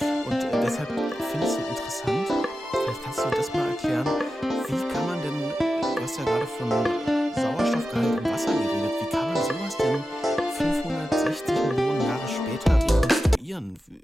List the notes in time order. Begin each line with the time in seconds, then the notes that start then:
Already playing: D4 A4 F5
0.01 D4
0.31 C4
0.52 A#3 D#4 F4 G4 A#4 D5
0.63 D#5
0.68 cross-stick
0.90 A#3
0.97 A#3 C4 D4 F4 A4
1.04 D5
1.12 A#5, cross-stick
1.20 E4
1.41 A#3 C4 D4 F4 A4
2.07 G4 A4
2.13 E5
2.30 C4 D4 E4 G4 B4
2.37 C6
2.44 cross-stick
2.73 D4 F4 G4 A4 C5 E5
2.88 cross-stick
3.16 F4 G4 A4 C5 E5 F5
3.32 A4, cross-stick
3.54 F4
3.84 C4 D#4
3.96 G4
4.06 D4 D#4 F4 G4 A#4 D5
4.16 D#5
4.21 cross-stick
4.43 C4
4.50 A#3 C4 D4 F4 A4
4.65 cross-stick
4.71 C4 D5 A#5
4.94 A#3 C4 D4 F4 A4
5.60 E4 A4
5.73 E5
5.83 C4 D4 E4 G4 B4
5.92 C6
5.97 cross-stick
6.26 D4 F4 G4 A4 C5 E5
6.41 F5, cross-stick
6.71 F4 G4 A4 C5 E5
6.85 F4, cross-stick
7.07 D4
7.37 C4
7.50 G4
7.59 A#3 D#4 F4 G4 A#4 D5
7.67 D#5
7.74 cross-stick
7.96 A#3
8.03 A#3 C4 D4 F4 A4
8.18 cross-stick
8.25 E4
8.30 D5 A#5
8.47 A#3 C4 D4 F4 A4
9.13 E4 A4
9.29 E5 C6
9.35 C4 D4 E4 G4 B4
9.50 cross-stick
9.80 D4 F4 G4 A4 C5 E5
9.94 cross-stick
10.09 F5
10.24 F4 G4 A4 C5 E5
10.38 F4, cross-stick
10.60 D4
10.90 C4
11.07 G4
11.12 D#4 F4 G4 A#4 D5
11.22 D#5
11.26 cross-stick
11.48 F4
11.56 A#3 C4 D4 F4 A4
11.68 D5, cross-stick
11.78 G4, swell
12.00 A#3 C4 D4 F4 A4
12.05 A#5
12.66 A1 E4, kick
12.81 closed hi-hat
12.88 A1 C4 D4 E4 G4 B4, open hi-hat
13.03 cross-stick, closed hi-hat
13.11 snare
13.25 kick, closed hi-hat